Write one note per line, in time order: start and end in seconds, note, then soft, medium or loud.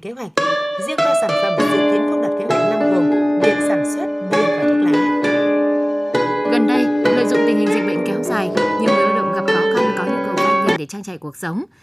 0.37 0.77 D5 loud
0.77 0.93 C#5 loud
0.98 1.28 E5 medium
1.29 1.59 D5 medium
1.57 2.12 E2 medium
1.57 3.41 G#3 medium
1.57 2.80 D4 medium
1.57 2.49 G#4 medium
1.57 2.50 D5 medium
2.49 3.03 E3 medium
2.49 3.11 G#4 medium
2.49 3.06 E5 medium
2.80 3.41 D4 medium
3.12 3.42 G#4 medium
3.40 3.94 E2 medium
3.40 5.19 G#3 medium
3.40 4.61 D4 medium
3.40 4.31 G#4 medium
3.40 4.32 D5 medium
4.31 4.85 E3 medium
4.31 4.92 G#4 medium
4.31 4.94 D5 medium
4.62 5.18 D4 medium
4.93 5.19 G#4 medium
4.93 5.24 B4 medium
5.22 5.76 E2 medium
5.22 7.04 G#3 medium
5.22 6.44 D4 medium
5.22 6.13 G#4 medium
5.22 6.17 D5 medium
6.13 6.68 E3 medium
6.13 6.73 G#4 medium
6.13 7.04 B4 medium
6.45 7.05 D4 medium
6.74 7.04 G#4 medium
7.04 7.58 E2 medium
7.04 8.83 G#3 medium
7.04 8.83 D4 medium
7.04 8.83 G#4 medium
7.04 7.13 B4 medium
7.34 7.65 A#4 medium
7.66 8.22 A#4 medium
7.94 8.25 E2 medium
8.25 8.55 F#2 medium
8.55 8.86 G#2 medium
8.55 8.87 B4 medium
8.84 9.40 A2 medium
8.84 10.66 G3 medium
8.84 10.06 C#4 medium
8.84 9.75 G4 medium
8.84 9.49 C#5 loud
9.48 9.75 A4 medium
9.76 10.31 E3 medium
9.76 10.35 G4 medium
9.76 10.37 B4 medium
10.07 10.66 C#4 medium
10.37 10.67 G4 medium
10.37 10.69 C#5 loud
10.66 10.76 A2 medium
10.66 10.76 G3 medium
10.66 10.76 C#4 medium
10.66 10.76 G4 medium
10.66 10.76 B4 medium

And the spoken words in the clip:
kế hoạch. Riêng ba sản phẩm dự kiến không đạt kế hoạch năm gồm điện sản xuất, bia và thuốc lá. Gần đây, lợi dụng tình hình dịch bệnh kéo dài, nhiều người lao động gặp khó khăn có nhu cầu vay tiền để trang trải cuộc sống.